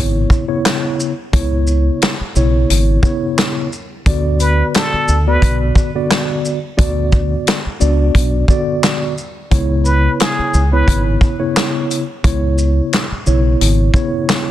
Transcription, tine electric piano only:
Already playing: C#3 B3 E4 C#5
0.48 C#3 B3 E4 C#5
1.33 C#3 B3 E4 C#5
2.36 C#3 B3 E4 C#5
3.03 C#3 B3 E4 C#5
4.06 D3 B3 F#4 D5
5.27 D3 B3 F#4 D5
5.95 D3 B3 F#4 D5
6.77 D3 B3 F#4 D5
7.80 B3 D4 F#4 D5
8.49 D3 B3 F#4 D5
9.51 C#3 B3 E4 C#5
10.72 C#3 B3 E4 C#5
11.39 C#3 B3 E4 C#5
12.24 C#3 B3 E4 C#5
13.27 C#3 B3 E4 C#5
13.94 C#3 B3 E4 C#5

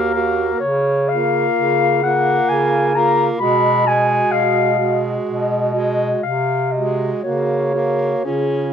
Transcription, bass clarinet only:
Already playing: D#2
0.62 C#3
1.56 C#3
2.48 C#3
3.39 B2
4.31 B2
5.27 B2
6.22 C3
7.23 C#3
8.25 C#3

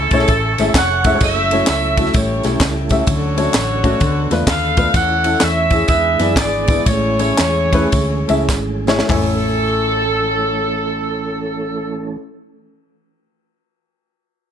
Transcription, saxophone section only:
Already playing: C#4 E4 A4
0.76 C#5 F#5
1.23 A4 C#5 E5
1.68 A4 C#5 E5
2.15 E4 G4 C#5
2.91 F#4 A4 C#5
4.49 A4 B4 F5
4.95 A4 C#5 F#5
5.42 A4 C#5 E5
5.88 G#4 B4 E5
6.36 G#4 B4 D5
6.86 E4 G#4 C#5
9.09 A4

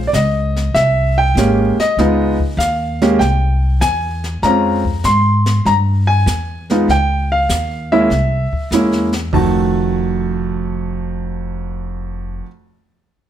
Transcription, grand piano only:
0.07 D5
0.14 D#5
0.75 E5
1.18 G5
1.38 G#3 A#3 C#4 G4
1.80 D#5
1.99 G#3 B3 D#4 F4
2.59 F5
3.02 G#3 A#3 C#4 G4
3.19 G5
3.81 G#5
4.43 G#3 C4 C#4 F4 A#5
5.05 C6
5.66 A#5
6.07 G#5
6.71 G#3 B3 D#4 F4
6.91 G5
7.32 F5
7.92 G#3 A#3 C#4 E4 E5
8.73 G#3 A#3 C#4 E4
9.33 F2 D#3 A3 F#4 A5

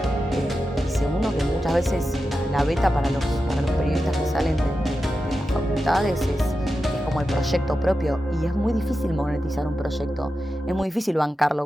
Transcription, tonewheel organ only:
0.03 F3 G#3 A#3 G#4 A#4 F5
0.30 D#5
0.48 C#5
0.77 G#4 A#4 D#5
0.95 F3 G#3 A#3
1.23 F4 A#4 C#5
1.69 C5
1.86 C#3 G#3 C4 G#4 C5
2.76 D3 G#3 C4
3.22 D4 F4 A#4
3.68 F3 F#3 C#4 A#4 C#5 F5
3.96 F#4 A#4 D#5
4.41 C5 F5
4.58 F#3 A#3 C4
5.48 F3 G#3 C#4 G#4 D#5
6.21 F#4 C#5
6.38 F#3 A#3 C#4
7.29 G#3 C#4 F4 C5

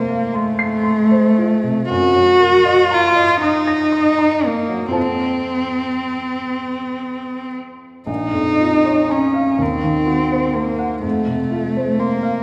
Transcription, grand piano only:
Already playing: F2 C3 F4 C5 C6
0.10 F5
0.34 C6
0.59 C7
0.83 C6
1.11 C5
1.38 F4
1.63 C3
1.90 F#2
2.16 F#3
2.40 A#4
2.65 D#5
2.91 A#5
3.16 D#5
3.42 D#6
3.67 A#6
3.92 D#6
4.19 A#5
4.43 D#5
4.69 F#3
4.88 F2 F4 C5
4.92 A5
8.07 A#1
8.33 F2
8.60 F4
8.85 C#5
9.10 A#5
9.34 F5
9.58 D#2
9.84 D#3
10.06 F#4
10.32 C5
10.54 C6
10.79 F#5
11.02 F2
11.26 C3
11.51 F4
11.77 C5
12.00 C6
12.23 F5

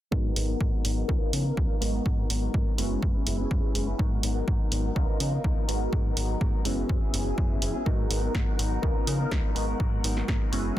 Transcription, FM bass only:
0.12 G#2
0.36 G#1
0.61 G#2
0.85 G#1
1.09 C#2
1.33 C#3
1.57 C#2
1.81 G#1
2.06 G#2
2.30 G#1
2.54 G#2
2.78 F#1
3.03 F#2
3.15 F#1
3.27 F#1
3.51 F#2
3.75 F#1
3.99 G#2
4.23 G#1
4.48 G#2
4.72 G#1
4.96 C#2
5.20 C#3
5.44 C#2
5.69 G#1
5.93 G#2
6.17 G#1
6.41 G#2
6.65 F#1
6.89 F#2
7.02 F#1
7.14 F#1
7.38 F#2
7.62 F#1
7.86 G#2
8.10 G#1
8.35 G#2
8.59 G#1
8.83 C#2
9.07 C#3
9.32 C#2
9.56 G#1
9.80 G#2
10.04 G#1
10.28 G#2
10.52 F#1

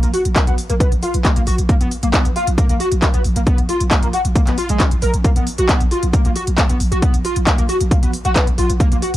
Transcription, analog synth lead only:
0.03 A#3
0.13 F#4
0.36 A#3
0.47 B3
0.69 A#3
0.80 B3
1.02 F4
1.25 A#3
1.36 A#3
1.47 F#4
1.69 A#3
1.81 B3
2.03 A#3
2.14 B3
2.36 F4
2.58 A#3
2.69 A#3
2.80 F#4
3.02 A#3
3.14 B3
3.36 A#3
3.47 B3
3.69 F4
3.91 A#3
4.03 A#3
4.13 F#4
4.36 A#3
4.47 B3
4.58 F4
4.70 G#3
4.80 C#4
5.02 A#4
5.25 A#3
5.36 B3
5.58 F#4
5.69 B3
5.91 F4
6.14 A#3
6.25 A#3
6.36 F#4
6.58 A#3
6.69 B3
6.91 F#4
7.02 B3
7.25 F4
7.47 A#3
7.58 A#3
7.69 F#4
7.91 A#3
8.03 B3
8.25 F#4
8.36 B3
8.58 F4
8.80 A#3
8.92 A#3
9.02 F#4

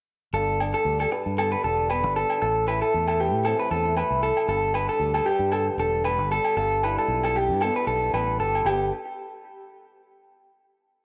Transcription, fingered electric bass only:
0.33 G1
0.85 D2
1.26 G2
1.64 E1
2.03 G1
2.42 A1
2.94 E2
3.33 A2
3.71 E2
4.10 C2
4.48 G1
5.00 D2
5.39 G2
5.78 E1
6.18 G1
6.57 G1
7.08 B1
7.49 G2
7.87 B1
8.13 A1
8.40 G1
8.65 G1

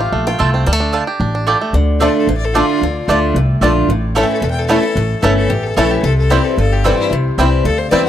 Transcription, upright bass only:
0.12 A#1
0.40 C2
0.67 D2
1.20 A1
1.73 D2
2.27 A1
2.81 D2
3.08 D2
3.34 C2
3.61 A#1
3.89 A1
4.42 E1
4.96 A1
5.23 G1
5.50 A1
5.77 A#1
6.03 C2
6.57 G1
7.11 C2
7.38 C2
7.65 D2
7.92 E2

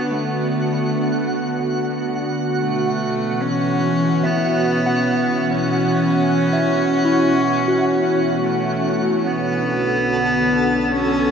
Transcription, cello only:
Already playing: B3
0.10 A3
2.59 A3
3.41 C#4
4.25 B3
5.50 C#4
8.42 A3
9.26 B3
10.92 C#4

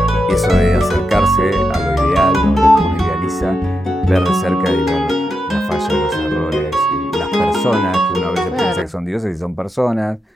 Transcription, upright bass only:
Already playing: A1
0.32 A1
0.52 F#1
0.94 F#2
1.14 F#1
1.55 F#1
1.75 C#2
2.17 C#3
2.37 C#2
2.79 F2
2.99 F#2
3.40 F#3
3.62 F#2
4.03 F#2

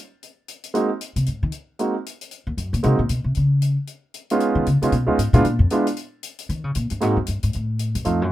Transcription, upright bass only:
1.16 C3
1.28 G#2
1.43 D#3
2.47 D#2
2.57 F#2
2.73 A#2
2.84 C3
2.99 A#2
3.10 B2
3.24 C3
3.37 C#3
4.55 D#3
4.67 C#3
4.82 C3
4.92 B2
5.07 D#2
5.18 G#2
5.33 B2
5.44 A#2
5.59 F2
6.49 D#3
6.64 C#3
6.76 A#2
6.91 G2
7.02 G#2
7.17 F#2
7.28 G2
7.43 G#2
7.55 A2
7.95 F#2
8.06 F2
8.22 F#2

